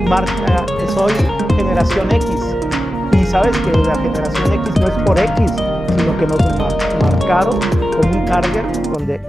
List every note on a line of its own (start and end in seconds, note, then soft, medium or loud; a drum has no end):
0.00 1.48 F1 medium
0.00 3.13 C#3 medium
0.00 3.78 A#3 medium
0.07 0.14 C#3 medium
0.07 0.47 A#4 loud
0.17 0.24 C#3 medium
0.17 closed hi-hat medium
0.27 2.15 G#4 medium
0.27 clap loud
0.27 closed hi-hat medium
0.37 0.42 G#3 loud
0.37 closed hi-hat soft
0.47 0.57 G3 loud
0.47 0.67 C5 loud
0.47 kick loud
0.47 cross-stick medium
0.58 0.65 C#3 medium
0.58 closed hi-hat medium
0.68 0.75 C#3 medium
0.68 1.29 C#5 loud
0.68 closed hi-hat medium
0.88 0.93 G#3 loud
0.88 cross-stick medium
0.88 cabasa medium
0.91 cabasa soft
0.94 cabasa soft
0.96 1.08 G3 loud
0.96 closed hi-hat medium
0.96 cabasa soft
0.99 cabasa soft
1.01 cabasa soft
1.06 1.16 C#3 medium
1.06 clap loud
1.06 closed hi-hat medium
1.06 cabasa soft
1.19 1.26 C#3 medium
1.19 kick loud
1.19 cabasa medium
1.29 1.48 A#4 loud
1.39 1.44 G#3 loud
1.39 cross-stick medium
1.39 closed hi-hat medium
1.49 3.11 F1 medium
1.49 1.59 D#4 loud
1.49 2.10 C5 loud
1.49 kick loud
1.49 closed hi-hat medium
1.60 1.67 A#3 medium
1.60 closed hi-hat soft
1.70 1.77 A#3 medium
1.70 5.28 A#4 medium
1.80 kick medium
1.80 closed hi-hat medium
1.90 1.95 F4 loud
1.90 clap loud
1.90 closed hi-hat medium
2.01 2.10 D#4 loud
2.01 closed hi-hat soft
2.11 2.18 A#3 medium
2.11 2.88 A#4 loud
2.11 kick loud
2.21 2.28 A#3 medium
2.21 closed hi-hat medium
2.21 cabasa medium
2.26 cabasa soft
2.31 cabasa soft
2.36 cabasa soft
2.41 2.46 F4 loud
2.52 2.59 A#4 medium
2.62 2.69 D#4 loud
2.62 closed hi-hat medium
2.72 2.79 C#4 loud
2.72 clap loud
2.72 closed hi-hat medium
2.92 2.97 A#3 medium
3.03 3.10 C#4 medium
3.13 4.74 F1 medium
3.13 6.39 D#3 medium
3.13 3.20 F3 medium
3.13 3.32 G#4 loud
3.13 kick loud
3.13 closed hi-hat medium
3.23 3.30 F3 medium
3.23 cross-stick soft
3.23 closed hi-hat soft
3.32 4.76 G#3 medium
3.32 8.96 F4 medium
3.32 3.74 A#4 loud
3.43 3.48 C4 loud
3.43 closed hi-hat medium
3.54 3.63 A#3 loud
3.54 clap loud
3.54 closed hi-hat medium
3.64 3.71 F3 medium
3.64 closed hi-hat soft
3.74 3.81 F3 medium
3.74 4.35 C5 loud
3.74 kick loud
3.74 cross-stick soft
3.84 closed hi-hat medium
3.94 3.99 C4 loud
3.94 closed hi-hat medium
4.05 4.14 A#3 loud
4.15 4.22 F3 medium
4.15 cross-stick medium
4.15 cabasa medium
4.25 4.32 F3 medium
4.25 closed hi-hat medium
4.35 4.76 C#5 loud
4.35 clap loud
4.35 closed hi-hat medium
4.45 4.50 C4 loud
4.45 kick loud
4.45 cabasa medium
4.56 4.65 A#3 loud
4.66 4.73 F3 medium
4.66 cross-stick medium
4.66 closed hi-hat soft
4.76 6.37 F1 medium
4.76 4.83 D#3 medium
4.76 5.17 D#5 loud
4.76 kick loud
4.76 closed hi-hat medium
4.86 6.39 G3 medium
4.86 closed hi-hat soft
4.97 5.01 A#3 loud
5.07 5.16 G3 loud
5.07 kick medium
5.07 closed hi-hat medium
5.17 5.24 D#3 medium
5.17 5.57 F5 loud
5.17 clap loud
5.17 closed hi-hat medium
5.27 5.34 D#3 medium
5.27 8.96 A#4 medium
5.27 closed hi-hat soft
5.37 kick loud
5.48 5.52 A#3 loud
5.48 closed hi-hat soft
5.48 cabasa medium
5.58 5.67 G3 loud
5.58 6.15 D#5 loud
5.58 closed hi-hat medium
5.68 5.75 D#3 medium
5.78 5.85 D#3 medium
5.88 closed hi-hat soft
5.88 low conga medium
5.92 low conga medium
5.95 6.03 A#3 loud
5.95 clap loud
5.95 closed hi-hat medium
5.95 low conga medium
5.99 low conga soft
6.02 low conga soft
6.05 6.18 G3 loud
6.05 low conga soft
6.19 6.26 D#3 medium
6.19 cross-stick medium
6.29 6.36 D#3 medium
6.29 closed hi-hat soft
6.33 closed hi-hat soft
6.36 8.01 F1 medium
6.36 6.59 F5 loud
6.36 closed hi-hat soft
6.39 8.96 C#3 loud
6.39 kick loud
6.39 closed hi-hat medium
6.43 closed hi-hat soft
6.46 6.54 G#3 loud
6.46 cross-stick soft
6.46 closed hi-hat soft
6.50 closed hi-hat soft
6.53 closed hi-hat soft
6.56 6.69 G3 loud
6.56 8.03 G#3 medium
6.56 7.17 D#5 loud
6.56 closed hi-hat soft
6.70 6.77 C#3 medium
6.70 closed hi-hat medium
6.80 6.88 C#3 medium
6.80 clap loud
6.80 closed hi-hat medium
6.90 closed hi-hat soft
7.01 7.05 G#3 loud
7.01 kick loud
7.04 kick medium
7.07 kick medium
7.07 closed hi-hat medium
7.11 7.21 G3 loud
7.11 kick medium
7.14 kick soft
7.18 7.28 C#3 medium
7.18 7.82 C#5 loud
7.18 kick soft
7.18 closed hi-hat medium
7.31 7.39 C#3 medium
7.41 cross-stick medium
7.41 cabasa medium
7.52 7.56 G#3 loud
7.52 closed hi-hat medium
7.62 7.72 G3 loud
7.62 clap loud
7.62 closed hi-hat medium
7.72 7.79 C#3 medium
7.72 kick loud
7.72 cabasa medium
7.82 7.90 C#3 medium
7.82 8.03 A#4 medium
7.92 cross-stick medium
7.92 closed hi-hat soft
8.03 8.96 F1 medium
8.03 8.96 F4 medium
8.03 8.07 F4 loud
8.03 closed hi-hat medium
8.13 8.23 D#4 loud
8.13 closed hi-hat soft
8.22 8.30 A#3 medium
8.22 8.96 C4 medium
8.33 8.41 A#3 medium
8.33 cross-stick medium
8.33 closed hi-hat medium
8.43 clap loud
8.43 closed hi-hat medium
8.54 8.58 F4 loud
8.54 closed hi-hat soft
8.64 8.74 D#4 loud
8.64 cross-stick medium
8.74 8.81 A#3 medium
8.74 closed hi-hat medium
8.74 cabasa medium
8.84 8.92 A#3 medium
8.84 closed hi-hat medium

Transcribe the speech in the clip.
marca, soy generación X. Y sabes que la generación X no es por X, sino que nos marcaron como un target donde